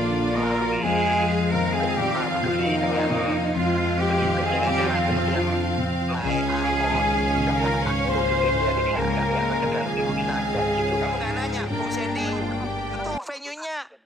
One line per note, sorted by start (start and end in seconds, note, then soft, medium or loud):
0.00 0.79 A#1 medium
0.00 0.78 A#2 medium
0.00 0.87 A#2 medium
0.00 0.38 D3 medium
0.00 0.86 D#3 soft
0.00 0.16 F3 medium
0.00 0.37 F3 medium
0.00 0.37 A#3 medium
0.00 0.59 A#3 medium
0.00 0.80 A#3 medium
0.00 0.38 D4 medium
0.00 0.15 F4 soft
0.00 0.85 F4 medium
0.00 0.86 F4 medium
0.00 0.87 A#4 medium
0.00 0.39 D5 medium
0.00 0.80 D5 medium
0.00 0.79 F5 medium
0.00 1.28 F5 medium
0.00 0.87 D6 medium
0.16 0.52 F3 medium
0.16 1.06 F4 soft
0.37 0.82 F3 soft
0.37 0.73 A#3 medium
0.37 0.83 A#3 medium
0.37 0.83 A#4 medium
0.37 0.84 A#5 medium
0.60 0.83 F3 soft
0.60 0.87 A#3 medium
0.83 3.51 F2 medium
0.83 3.55 F2 medium
0.83 3.54 F3 medium
0.83 1.50 G#3 medium
0.83 1.78 G#3 medium
0.83 3.51 C4 medium
0.83 1.49 G#4 loud
0.83 3.55 F5 medium
0.83 3.51 F5 medium
0.83 1.24 G#5 loud
1.07 2.87 F4 medium
1.07 1.43 F4 medium
1.29 1.65 F3 medium
1.29 1.73 F5 medium
1.52 1.75 D#3 soft
1.52 1.74 A#3 medium
1.52 1.75 A#4 medium
1.52 4.21 C5 medium
1.52 1.75 A#5 medium
1.74 2.11 F3 medium
1.74 1.98 G#3 medium
1.74 2.39 C4 medium
1.74 1.97 G#4 medium
1.74 2.64 F5 medium
1.74 1.98 G#5 medium
1.97 2.20 D#3 soft
1.97 2.21 G3 medium
1.97 2.20 G4 loud
1.97 2.22 G5 medium
1.97 2.42 F6 medium
2.19 2.57 F3 medium
2.19 2.66 F3 medium
2.19 2.65 F4 medium
2.19 2.66 F5 medium
2.19 4.89 C6 medium
2.43 2.79 C3 soft
2.43 4.66 F6 medium
2.63 3.39 D#3 loud
2.63 3.55 D#4 loud
2.63 3.00 F4 medium
2.63 3.28 D#5 medium
2.63 3.99 F5 medium
2.68 3.58 A#3 medium
2.88 3.24 F3 medium
2.88 3.32 F4 medium
3.10 3.46 C3 medium
3.10 3.76 C4 medium
3.33 3.68 F3 soft
3.33 5.55 F4 medium
3.54 6.19 F2 medium
3.54 7.45 F3 medium
3.54 3.99 F3 medium
3.54 4.47 G#3 medium
3.54 6.19 C4 medium
3.54 3.99 F4 loud
3.54 6.19 F5 medium
3.54 4.02 F5 medium
3.77 5.77 C4 medium
3.77 4.13 F4 medium
3.99 4.35 F3 soft
3.99 4.44 G4 medium
3.99 4.44 F5 medium
3.99 4.47 G5 medium
4.22 4.44 D#3 soft
4.22 6.27 C5 medium
4.42 4.80 F3 medium
4.42 4.65 G#3 medium
4.42 5.36 C4 medium
4.42 4.67 G#4 medium
4.42 5.33 F5 medium
4.42 4.70 G#5 medium
4.66 4.89 D#3 medium
4.66 4.88 G3 medium
4.66 4.89 G4 loud
4.66 4.89 G5 medium
4.66 5.11 F6 medium
4.89 5.77 F3 medium
4.89 5.25 F3 medium
4.89 5.78 F4 medium
4.89 5.76 F5 medium
4.89 6.27 C6 medium
5.11 5.46 C3 medium
5.11 7.60 F6 medium
5.34 5.80 D4 medium
5.34 5.69 F4 medium
5.55 5.91 F3 medium
5.55 6.00 F4 medium
5.78 6.14 C3 medium
5.78 6.27 C4 medium
5.78 6.22 C4 medium
6.01 6.24 F3 soft
6.01 6.69 F4 soft
6.22 8.93 C#2 medium
6.22 8.95 C#3 medium
6.22 7.56 G#3 medium
6.22 8.96 C#4 medium
6.22 7.12 C#4 medium
6.22 7.56 G#4 loud
6.22 8.92 F5 medium
6.22 8.92 G#5 medium
6.22 7.64 G#5 medium
6.47 6.83 F4 medium
6.69 7.05 F3 soft
6.69 8.28 F4 medium
6.92 7.14 D#3 soft
7.15 7.51 F3 medium
7.15 8.10 C#4 medium
7.15 11.05 G#4 medium
7.37 7.60 D#3 soft
7.37 7.82 F5 medium
7.60 7.97 F3 soft
7.60 7.84 A#3 medium
7.60 7.83 A#4 medium
7.60 7.88 A#5 medium
7.60 10.30 F6 medium
7.83 8.20 G#2 soft
7.83 8.06 C#4 medium
7.83 8.06 C#5 medium
7.83 9.62 F5 medium
7.83 8.11 C#6 medium
8.06 8.54 A#3 medium
8.06 8.43 F4 medium
8.06 8.96 C5 medium
8.06 8.99 C6 medium
8.29 8.65 F3 soft
8.29 9.40 F4 medium
8.51 8.88 G#2 medium
8.51 9.19 G#3 soft
8.51 8.97 G#3 medium
8.75 9.10 F3 soft
8.96 11.66 C#2 medium
8.96 11.74 C#3 medium
8.96 11.66 C#3 medium
8.96 9.86 A#3 medium
8.96 9.44 A#3 medium
8.96 9.86 A#4 medium
8.96 11.66 F5 medium
8.96 11.66 G#5 medium
8.96 9.88 A#5 medium
9.19 11.22 G#3 soft
9.19 9.55 F4 soft
9.41 9.77 F3 soft
9.41 9.89 G#3 medium
9.41 10.99 F4 soft
9.63 9.86 D#3 soft
9.63 10.08 F5 soft
9.85 10.22 F3 medium
9.85 11.70 G#3 medium
9.85 10.33 A#3 medium
9.85 11.69 G#4 medium
9.85 11.44 G#5 medium
9.85 11.74 C#6 medium
10.09 10.32 D#3 soft
10.09 10.52 F5 soft
10.31 10.68 F3 soft
10.31 10.79 C4 medium
10.31 11.73 F6 soft
10.53 10.90 G#2 soft
10.53 11.73 F5 medium
10.77 11.25 C#4 medium
10.77 11.14 F4 soft
10.77 11.73 C#5 soft
11.00 11.38 F3 soft
11.00 11.74 F4 soft
11.23 11.60 G#2 soft
11.23 11.74 G#3 soft
11.23 11.56 D#4 medium
11.47 11.70 F3 soft
11.47 11.74 C#4 soft
11.69 13.18 G1 medium
11.69 13.18 G2 soft
11.69 13.18 G2 medium
11.69 12.16 A#3 medium
11.69 13.18 A#3 medium
11.69 13.18 D4 medium
11.69 12.15 A#4 medium
11.69 13.18 D5 medium
11.69 13.18 G5 medium
11.69 12.18 A#5 medium
11.93 13.18 A#3 soft
11.93 12.31 G4 soft
12.16 12.41 G#3 medium
12.16 12.55 A#3 soft
12.16 12.40 G#4 medium
12.16 12.39 G#5 medium
12.39 12.65 F3 medium
12.39 12.63 G#3 soft
12.39 12.64 F4 medium
12.39 13.18 A#4 soft
12.39 12.65 F5 medium
12.63 13.13 G3 medium
12.63 13.02 A#3 soft
12.63 13.10 G4 medium
12.63 13.12 G5 medium
12.89 13.12 G#3 soft
13.11 13.18 F3 medium
13.11 13.18 A#3 soft
13.11 13.18 F4 medium
13.11 13.18 F5 medium
13.11 13.18 A#5 soft